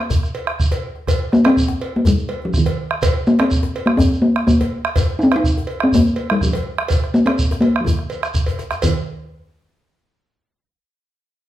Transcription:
Already playing: A#3
0.10 bombo low, djembe bass, shekere
0.23 bombo rim, djembe slap, shekere
0.35 cowbell, djembe slap
0.47 bombo rim, djembe slap
0.60 bombo rim, bombo low, shekere
0.71 cowbell, djembe slap, djembe tone, shekere
0.95 djembe slap
1.07 bombo rim, bombo low, cowbell, djembe slap, djembe bass, shekere
1.32 A#3, bombo rim, djembe slap, shekere
1.45 C4, bombo rim, cowbell, djembe slap
1.56 bombo low, djembe slap, shekere
1.68 djembe slap, djembe tone
1.80 cowbell, djembe slap
1.96 A#3
2.05 G3, bombo low, djembe bass, shekere
2.18 shekere
2.29 cowbell
2.42 F3, djembe slap
2.54 D#3, bombo rim, bombo low, shekere
2.66 cowbell, djembe slap, djembe tone
2.91 bombo rim
3.02 bombo rim, bombo low, cowbell, djembe slap, djembe bass, shekere
3.26 A#3, bombo rim, djembe slap, shekere
3.38 C4, bombo rim, cowbell, djembe slap
3.51 bombo low, djembe slap, shekere
3.63 djembe slap, djembe tone
3.75 cowbell, djembe slap
3.86 A#3, bombo rim
3.97 C4, bombo low, djembe bass, shekere
4.13 shekere
4.22 A#3
4.36 bombo rim, djembe slap
4.47 A#3, bombo rim, bombo low, shekere
4.61 cowbell, djembe slap, djembe tone
4.85 bombo rim
4.96 bombo rim, bombo low, cowbell, djembe slap, djembe bass, shekere
5.19 D#4, bombo rim, djembe slap, shekere
5.23 C4
5.32 bombo rim, cowbell, djembe slap
5.36 D#4
5.44 bombo low, djembe slap, shekere
5.57 djembe tone
5.67 cowbell, djembe slap
5.80 C4, bombo rim
5.92 A#3, bombo low, djembe bass, shekere
6.06 shekere
6.16 cowbell
6.30 G3, bombo rim, djembe slap
6.41 F3, bombo rim, bombo low, shekere
6.53 cowbell, djembe slap, djembe tone
6.78 bombo rim
6.88 bombo low, cowbell, djembe slap, djembe bass, shekere
7.03 bombo rim, djembe slap
7.14 A#3, shekere
7.26 C4, bombo rim, cowbell, djembe slap
7.39 bombo low, djembe slap, shekere
7.51 bombo rim, djembe slap, djembe tone, shekere
7.61 A#3, cowbell
7.76 bombo rim
7.81 D#3 F3
7.86 bombo low, djembe bass, shekere
7.99 bombo rim
8.10 cowbell, shekere
8.23 bombo rim, shekere
8.34 bombo rim, bombo low, djembe bass, shekere
8.46 cowbell, djembe bass, shekere
8.59 bombo rim, djembe slap, shekere
8.71 bombo rim, djembe slap, shekere
8.82 D#3, bombo low, cowbell, djembe bass, shekere

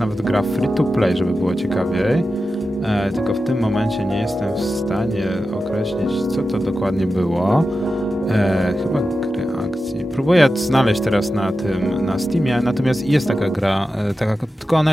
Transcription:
Already playing: G#3 E4 F#4 B4
0.24 G#3 B3 C#4 F#4
0.29 A#4
0.60 G#3 B3 C#4 F#4
0.65 G#4
1.70 G#3 C4 F4 F#4
1.74 A4
1.80 A#4
3.13 B3 D#4 F4
3.18 C#5
3.74 D#5 G#5
4.10 B4 F5
4.24 A#4 D#5
4.45 G#4 C#5
4.57 G#3 E4 F#4
4.62 B4
5.54 A#4 D#5
5.69 G#4 C#5
5.92 F#4 B4
6.03 G#3 B3 C#4 F#4
6.07 A#4
7.46 G#3 C4 F4 F#4
7.50 A#4
7.83 G#3 C4 F4 F#4
7.87 A#4
8.22 F#4 C5
8.43 A#4 D#5
8.56 F#4 C5
8.79 F4 A#4
8.91 B3 D#4 F4
8.95 C#5
10.36 G#3 E4 F#4
10.41 B4
10.73 G#3 E4 F#4 C#5
11.82 G#3 B3 C#4 F#4
11.86 A#4
13.26 G#3 C4 F4 F#4
13.31 A#4

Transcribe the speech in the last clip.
nawet gra free to play, żeby było ciekawiej. E, tylko w tym momencie nie jestem w stanie określić, co to dokładnie było. E, chyba gry akcji. Próbuję znaleźć teraz na tym, na Steamie, natomiast jest taka gra, e, taka, tylko ona